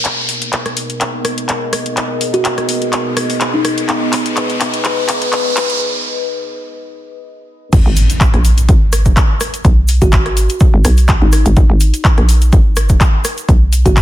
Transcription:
0.05 B3 G#4 A#4 D#5, clap, closed hi-hat, riser
0.29 open hi-hat
0.42 closed hi-hat
0.53 clap, closed hi-hat
0.66 cross-stick, closed hi-hat
0.77 open hi-hat
0.90 closed hi-hat
1.01 clap, closed hi-hat
1.25 cross-stick, open hi-hat
1.38 closed hi-hat
1.49 clap, closed hi-hat
1.73 cross-stick, open hi-hat
1.86 closed hi-hat
1.97 clap, closed hi-hat
2.21 open hi-hat
2.34 F#4, closed hi-hat
2.45 clap, closed hi-hat
2.58 cross-stick, closed hi-hat
2.69 open hi-hat
2.82 closed hi-hat
2.93 clap, closed hi-hat
3.17 cross-stick, open hi-hat
3.30 open hi-hat
3.41 clap, closed hi-hat
3.54 D#4
3.65 cross-stick, open hi-hat
3.78 closed hi-hat
3.89 B4, clap, closed hi-hat
4.13 clap, open hi-hat
4.26 closed hi-hat
4.37 clap, closed hi-hat
4.50 closed hi-hat
4.61 clap, open hi-hat
4.74 closed hi-hat
4.85 clap, closed hi-hat
5.09 clap, open hi-hat
5.22 closed hi-hat
5.33 clap, closed hi-hat
5.57 clap, open hi-hat
5.70 closed hi-hat
7.73 G#1, kick, closed hi-hat, crash, impact, shaker
7.86 G#1
7.97 open hi-hat, shaker
8.10 closed hi-hat, shaker
8.21 kick, clap, closed hi-hat, shaker
8.34 A#1, cross-stick, closed hi-hat
8.45 open hi-hat, shaker
8.58 closed hi-hat, shaker
8.69 G#1, kick, closed hi-hat, shaker
8.93 cross-stick, open hi-hat, shaker
9.05 kick, closed hi-hat, shaker
9.17 kick, clap, closed hi-hat, shaker
9.40 cross-stick, open hi-hat, shaker
9.54 closed hi-hat, shaker
9.64 B1, kick, closed hi-hat, shaker
9.88 open hi-hat, shaker
10.01 G#1 F#4, kick, closed hi-hat, shaker
10.12 kick, clap, closed hi-hat, shaker
10.26 cross-stick, closed hi-hat
10.37 open hi-hat, shaker
10.49 closed hi-hat, shaker
10.60 kick, closed hi-hat, shaker
10.74 G#1
10.84 B1, cross-stick, open hi-hat, shaker
10.97 open hi-hat, shaker
11.08 kick, clap, closed hi-hat, shaker
11.22 G#1 D#4
11.32 cross-stick, open hi-hat, shaker
11.46 G#1, closed hi-hat, shaker
11.56 G#1, kick, closed hi-hat, shaker
11.70 G#1
11.80 open hi-hat, shaker
11.94 closed hi-hat, shaker
12.05 kick, clap, closed hi-hat, shaker
12.18 A#1, cross-stick, closed hi-hat
12.29 open hi-hat, shaker
12.41 closed hi-hat, shaker
12.52 G#1, kick, closed hi-hat, shaker
12.76 cross-stick, open hi-hat, shaker
12.89 kick, closed hi-hat, shaker
13.01 kick, clap, closed hi-hat, shaker
13.24 cross-stick, open hi-hat, shaker
13.37 closed hi-hat, shaker
13.49 B1, kick, closed hi-hat, shaker
13.73 open hi-hat, shaker
13.85 G#1 F#4, kick, closed hi-hat, shaker
13.97 kick, clap, closed hi-hat, shaker

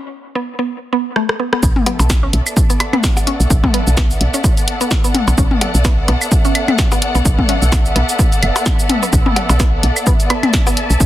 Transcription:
0.35 B3
0.59 B3
0.93 B3
1.16 A3, cross-stick
1.29 cross-stick
1.40 B3
1.53 B3, cross-stick
1.63 B1 B3 E5, kick, cabasa
1.76 mid tom
1.86 B3, closed hi-hat, percussion blips
1.94 A4
1.99 B1, cabasa, percussion blips
2.10 kick, snare, cabasa
2.23 C#4
2.33 B1 D5, closed hi-hat
2.46 cabasa, claves
2.57 kick, cabasa
2.70 B3, closed hi-hat, cabasa
2.80 closed hi-hat, claves, percussion blips
2.85 F#5
2.93 B3, closed hi-hat, mid tom, claves
3.04 kick, snare, cabasa
3.17 percussion blips, cabasa
3.27 C#4, closed hi-hat
3.40 B1, cabasa
3.50 B1, kick, cabasa
3.64 kick, mid tom, percussion blips
3.74 B3, closed hi-hat
3.87 B1, cabasa
3.97 B3, kick, snare, cabasa
4.11 cabasa
4.21 B1, closed hi-hat
4.34 C#4, cabasa
4.44 kick, cabasa, percussion blips
4.57 closed hi-hat, cabasa
4.68 closed hi-hat
4.81 B3, closed hi-hat, cabasa
4.91 kick, snare, cabasa
5.04 B3, cabasa
5.14 closed hi-hat, mid tom
5.28 B1, cabasa, percussion blips
5.38 B1 C#4, kick, cabasa
5.51 mid tom
5.61 closed hi-hat, percussion blips
5.75 B1, cabasa
5.85 B3, kick, snare, cabasa
6.08 B1 B3, closed hi-hat, percussion blips
6.21 cabasa, claves
6.32 kick, cabasa
6.45 C#4, closed hi-hat, cabasa
6.55 closed hi-hat, claves
6.68 closed hi-hat, mid tom, claves
6.78 kick, snare, cabasa
6.92 B3, percussion blips, cabasa
7.02 closed hi-hat
7.15 B1 B3, cabasa
7.25 B1, kick, cabasa
7.39 kick, mid tom
7.49 C#4, closed hi-hat
7.62 B1, cabasa
7.72 kick, snare, cabasa, percussion blips
7.86 cabasa
7.96 B1 B3, closed hi-hat
8.09 cabasa
8.19 B3, kick, cabasa
8.32 closed hi-hat, cabasa
8.43 F#1, closed hi-hat, claves
8.56 closed hi-hat, cabasa, percussion blips
8.66 kick, snare, cabasa
8.79 cabasa
8.89 closed hi-hat, mid tom
9.03 B3, cabasa
9.13 B1, kick, cabasa
9.26 B3, mid tom
9.36 closed hi-hat, percussion blips
9.49 B1, cabasa, percussion blips
9.60 B3, kick, snare, cabasa
9.83 B1, closed hi-hat
9.96 cabasa, claves
10.07 B3, kick, cabasa
10.20 closed hi-hat, cabasa
10.30 B3, closed hi-hat, claves, percussion blips
10.36 A5
10.43 closed hi-hat, mid tom, claves
10.54 kick, snare, cabasa
10.67 B3, percussion blips, cabasa
10.77 closed hi-hat
10.90 B1, cabasa
11.00 B1, kick, cabasa

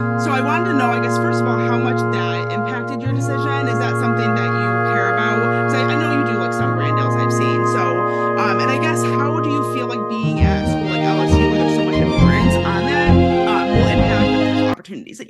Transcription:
Already playing: A#2 C4 F4 G#4 F5 C6
3.05 A#2
3.09 C#4
3.14 F4
3.18 G#4
3.22 A#2 G#4 F5 C#6
6.59 A#2
6.63 C4
6.68 D#4
6.73 G#4 D#5
6.78 A#2 G#4 C6
10.22 D#3
10.27 D#4
10.31 G4
10.36 A#4
10.41 D#2 G3 A#3 D#4 G4 A#4 D#5 G5
10.64 D#2 D#3
10.87 F5
11.03 G5
11.18 G#5
11.31 D#2 G3 A#5
11.54 G#5
11.76 A#5
11.92 C6
11.97 D#2 D#3
12.02 F3
12.07 C4 D6
12.11 F4
12.15 G#4
12.20 F1 F2 C4 F4 G#4 C5 C6
12.42 F1 F2 G#3 A#5
12.66 G#5
13.08 F1 F2 C4 F5
13.33 G5
13.55 G#5
13.69 D#5
13.75 F1 F2 G#3
13.80 G#2
13.85 C4 F5
13.89 D#4
13.93 C5
13.97 G#1 G#2 C4 D#4 F5
14.19 G#1 G#2 G#3
14.42 D#5
14.56 F5

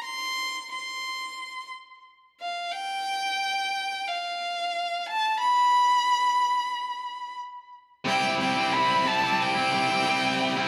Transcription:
0.04 C6
0.72 C6
2.40 F5
2.72 G5
4.07 F5
5.06 A5
5.40 B5
8.05 C3 G3 C4 E4 G5
8.38 C3 G3 C4 E4 G5
8.56 G3 C4 E4
8.71 C3 G3 C4 E4 B5
9.04 C3 G3 C4 E4 A5
9.21 G3 C4 E4
9.42 G5
9.55 G3 C4 E4
9.72 C3 G3 C4 E4
9.89 G3 C4 E4
10.05 C3 G3 C4 E4
10.56 G3 C4 E4

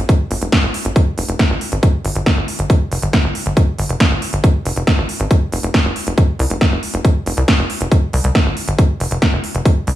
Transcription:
0.09 kick, closed hi-hat
0.31 G1, open hi-hat
0.41 F1, closed hi-hat
0.52 kick, snare, closed hi-hat
0.63 G1
0.74 open hi-hat
0.85 G1, closed hi-hat
0.96 kick, closed hi-hat
1.18 F1, open hi-hat
1.28 F1, closed hi-hat
1.39 kick, snare, closed hi-hat
1.50 G#1
1.61 open hi-hat
1.72 G#1, closed hi-hat
1.83 kick, closed hi-hat
2.05 G1, open hi-hat
2.15 G1, closed hi-hat
2.26 kick, snare, closed hi-hat
2.37 G1
2.48 open hi-hat
2.59 G1, closed hi-hat
2.70 kick, closed hi-hat
2.92 F1, open hi-hat
3.02 G1, closed hi-hat
3.13 kick, snare, closed hi-hat
3.24 G1
3.35 open hi-hat
3.46 G1, closed hi-hat
3.57 kick, closed hi-hat
3.79 G1, open hi-hat
3.89 F1, closed hi-hat
4.00 kick, snare, closed hi-hat
4.11 G1
4.22 open hi-hat
4.33 G1, closed hi-hat
4.44 kick, closed hi-hat
4.65 F1, open hi-hat
4.76 F1, closed hi-hat
4.87 kick, snare, closed hi-hat
4.98 G#1
5.09 open hi-hat
5.20 G#1, closed hi-hat
5.31 kick, closed hi-hat
5.52 F1, open hi-hat
5.63 F1, closed hi-hat
5.74 kick, snare, closed hi-hat
5.85 F1
5.96 open hi-hat
6.07 F1, closed hi-hat
6.18 kick, closed hi-hat
6.39 C2, open hi-hat
6.50 F1, closed hi-hat
6.61 kick, snare, closed hi-hat
6.72 F1
6.83 open hi-hat
6.94 F1, closed hi-hat
7.05 kick, closed hi-hat
7.26 F1, open hi-hat
7.37 C2, closed hi-hat
7.48 kick, snare, closed hi-hat
7.59 F1
7.70 open hi-hat
7.81 F1, closed hi-hat
7.92 kick, closed hi-hat
8.13 C2, open hi-hat
8.24 C2, closed hi-hat
8.35 kick, snare, closed hi-hat
8.46 G1
8.57 open hi-hat
8.68 G1, closed hi-hat
8.78 kick, closed hi-hat
9.00 F1, open hi-hat
9.11 F1, closed hi-hat
9.22 kick, snare, closed hi-hat
9.33 F1
9.44 open hi-hat
9.55 F1, closed hi-hat
9.65 kick, closed hi-hat
9.87 C2, open hi-hat

